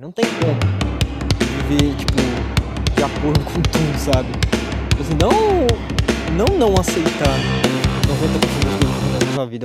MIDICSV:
0, 0, Header, 1, 3, 480
1, 0, Start_track
1, 0, Tempo, 390117
1, 1241, Time_signature, 4, 2, 24, 8
1, 11531, End_track
2, 0, Start_track
2, 0, Title_t, "Picked electric bass"
2, 0, Program_c, 0, 34
2, 8925, Note_on_c, 0, 36, 90
2, 9075, Note_off_c, 0, 36, 0
2, 9142, Note_on_c, 0, 36, 84
2, 9299, Note_off_c, 0, 36, 0
2, 9391, Note_on_c, 0, 48, 85
2, 9545, Note_off_c, 0, 48, 0
2, 9651, Note_on_c, 0, 36, 86
2, 9799, Note_off_c, 0, 36, 0
2, 9885, Note_on_c, 0, 36, 77
2, 10035, Note_off_c, 0, 36, 0
2, 10122, Note_on_c, 0, 36, 83
2, 10272, Note_off_c, 0, 36, 0
2, 10358, Note_on_c, 0, 36, 81
2, 10510, Note_off_c, 0, 36, 0
2, 10603, Note_on_c, 0, 43, 78
2, 10753, Note_off_c, 0, 43, 0
2, 10853, Note_on_c, 0, 36, 93
2, 11001, Note_off_c, 0, 36, 0
2, 11086, Note_on_c, 0, 36, 83
2, 11235, Note_off_c, 0, 36, 0
2, 11342, Note_on_c, 0, 48, 87
2, 11486, Note_off_c, 0, 48, 0
2, 11531, End_track
3, 0, Start_track
3, 0, Title_t, "Drums"
3, 279, Note_on_c, 9, 38, 62
3, 402, Note_off_c, 9, 38, 0
3, 514, Note_on_c, 9, 48, 67
3, 637, Note_off_c, 9, 48, 0
3, 757, Note_on_c, 9, 47, 80
3, 880, Note_off_c, 9, 47, 0
3, 998, Note_on_c, 9, 43, 89
3, 1121, Note_off_c, 9, 43, 0
3, 1243, Note_on_c, 9, 43, 78
3, 1244, Note_on_c, 9, 36, 97
3, 1366, Note_off_c, 9, 43, 0
3, 1367, Note_off_c, 9, 36, 0
3, 1488, Note_on_c, 9, 43, 58
3, 1606, Note_on_c, 9, 36, 77
3, 1611, Note_off_c, 9, 43, 0
3, 1728, Note_on_c, 9, 43, 73
3, 1729, Note_off_c, 9, 36, 0
3, 1736, Note_on_c, 9, 38, 97
3, 1852, Note_off_c, 9, 43, 0
3, 1859, Note_off_c, 9, 38, 0
3, 1972, Note_on_c, 9, 43, 62
3, 2095, Note_off_c, 9, 43, 0
3, 2207, Note_on_c, 9, 36, 102
3, 2213, Note_on_c, 9, 43, 79
3, 2330, Note_off_c, 9, 36, 0
3, 2336, Note_off_c, 9, 43, 0
3, 2449, Note_on_c, 9, 43, 56
3, 2564, Note_on_c, 9, 36, 74
3, 2572, Note_off_c, 9, 43, 0
3, 2678, Note_on_c, 9, 43, 77
3, 2685, Note_on_c, 9, 38, 109
3, 2687, Note_off_c, 9, 36, 0
3, 2801, Note_off_c, 9, 43, 0
3, 2808, Note_off_c, 9, 38, 0
3, 2917, Note_on_c, 9, 43, 59
3, 3040, Note_off_c, 9, 43, 0
3, 3162, Note_on_c, 9, 43, 80
3, 3163, Note_on_c, 9, 36, 97
3, 3285, Note_off_c, 9, 43, 0
3, 3286, Note_off_c, 9, 36, 0
3, 3403, Note_on_c, 9, 43, 60
3, 3526, Note_off_c, 9, 43, 0
3, 3527, Note_on_c, 9, 36, 77
3, 3650, Note_off_c, 9, 36, 0
3, 3656, Note_on_c, 9, 43, 70
3, 3664, Note_on_c, 9, 38, 91
3, 3779, Note_off_c, 9, 43, 0
3, 3787, Note_off_c, 9, 38, 0
3, 3889, Note_on_c, 9, 43, 58
3, 4012, Note_off_c, 9, 43, 0
3, 4123, Note_on_c, 9, 43, 69
3, 4125, Note_on_c, 9, 36, 102
3, 4246, Note_off_c, 9, 43, 0
3, 4248, Note_off_c, 9, 36, 0
3, 4371, Note_on_c, 9, 43, 53
3, 4486, Note_on_c, 9, 36, 75
3, 4494, Note_off_c, 9, 43, 0
3, 4607, Note_on_c, 9, 43, 77
3, 4609, Note_off_c, 9, 36, 0
3, 4615, Note_on_c, 9, 38, 103
3, 4731, Note_off_c, 9, 43, 0
3, 4738, Note_off_c, 9, 38, 0
3, 4852, Note_on_c, 9, 43, 56
3, 4975, Note_off_c, 9, 43, 0
3, 5085, Note_on_c, 9, 36, 103
3, 5086, Note_on_c, 9, 43, 77
3, 5208, Note_off_c, 9, 36, 0
3, 5209, Note_off_c, 9, 43, 0
3, 5337, Note_on_c, 9, 43, 59
3, 5446, Note_on_c, 9, 36, 79
3, 5460, Note_off_c, 9, 43, 0
3, 5568, Note_on_c, 9, 43, 78
3, 5569, Note_off_c, 9, 36, 0
3, 5576, Note_on_c, 9, 38, 98
3, 5691, Note_off_c, 9, 43, 0
3, 5699, Note_off_c, 9, 38, 0
3, 5809, Note_on_c, 9, 43, 62
3, 5932, Note_off_c, 9, 43, 0
3, 6045, Note_on_c, 9, 36, 103
3, 6046, Note_on_c, 9, 43, 86
3, 6168, Note_off_c, 9, 36, 0
3, 6169, Note_off_c, 9, 43, 0
3, 6291, Note_on_c, 9, 43, 57
3, 6404, Note_on_c, 9, 36, 79
3, 6414, Note_off_c, 9, 43, 0
3, 6527, Note_off_c, 9, 36, 0
3, 6527, Note_on_c, 9, 43, 88
3, 6535, Note_on_c, 9, 38, 104
3, 6650, Note_off_c, 9, 43, 0
3, 6658, Note_off_c, 9, 38, 0
3, 6767, Note_on_c, 9, 43, 58
3, 6890, Note_off_c, 9, 43, 0
3, 7003, Note_on_c, 9, 36, 100
3, 7004, Note_on_c, 9, 43, 78
3, 7126, Note_off_c, 9, 36, 0
3, 7127, Note_off_c, 9, 43, 0
3, 7256, Note_on_c, 9, 43, 60
3, 7364, Note_on_c, 9, 36, 81
3, 7379, Note_off_c, 9, 43, 0
3, 7484, Note_on_c, 9, 43, 72
3, 7487, Note_off_c, 9, 36, 0
3, 7491, Note_on_c, 9, 38, 94
3, 7607, Note_off_c, 9, 43, 0
3, 7614, Note_off_c, 9, 38, 0
3, 7723, Note_on_c, 9, 43, 58
3, 7846, Note_off_c, 9, 43, 0
3, 7962, Note_on_c, 9, 36, 107
3, 7963, Note_on_c, 9, 43, 77
3, 8085, Note_off_c, 9, 36, 0
3, 8086, Note_off_c, 9, 43, 0
3, 8209, Note_on_c, 9, 43, 54
3, 8324, Note_on_c, 9, 36, 80
3, 8332, Note_off_c, 9, 43, 0
3, 8447, Note_off_c, 9, 36, 0
3, 8462, Note_on_c, 9, 38, 60
3, 8585, Note_off_c, 9, 38, 0
3, 8686, Note_on_c, 9, 38, 81
3, 8809, Note_off_c, 9, 38, 0
3, 8916, Note_on_c, 9, 49, 98
3, 8922, Note_on_c, 9, 36, 97
3, 9039, Note_off_c, 9, 49, 0
3, 9045, Note_off_c, 9, 36, 0
3, 9395, Note_on_c, 9, 46, 50
3, 9403, Note_on_c, 9, 38, 104
3, 9518, Note_off_c, 9, 46, 0
3, 9526, Note_off_c, 9, 38, 0
3, 9647, Note_on_c, 9, 36, 86
3, 9770, Note_off_c, 9, 36, 0
3, 9886, Note_on_c, 9, 36, 103
3, 9886, Note_on_c, 9, 46, 54
3, 10009, Note_off_c, 9, 36, 0
3, 10009, Note_off_c, 9, 46, 0
3, 10359, Note_on_c, 9, 46, 58
3, 10366, Note_on_c, 9, 38, 108
3, 10482, Note_off_c, 9, 46, 0
3, 10489, Note_off_c, 9, 38, 0
3, 10607, Note_on_c, 9, 36, 76
3, 10730, Note_off_c, 9, 36, 0
3, 10846, Note_on_c, 9, 46, 55
3, 10847, Note_on_c, 9, 36, 101
3, 10970, Note_off_c, 9, 36, 0
3, 10970, Note_off_c, 9, 46, 0
3, 11327, Note_on_c, 9, 46, 52
3, 11334, Note_on_c, 9, 38, 99
3, 11450, Note_off_c, 9, 46, 0
3, 11457, Note_off_c, 9, 38, 0
3, 11531, End_track
0, 0, End_of_file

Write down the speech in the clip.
Não tem como. Tu viver, tipo, de acordo com tudo, sabe? Tipo assim, não não não aceitar 90% das coisas que acontecem na sua vida.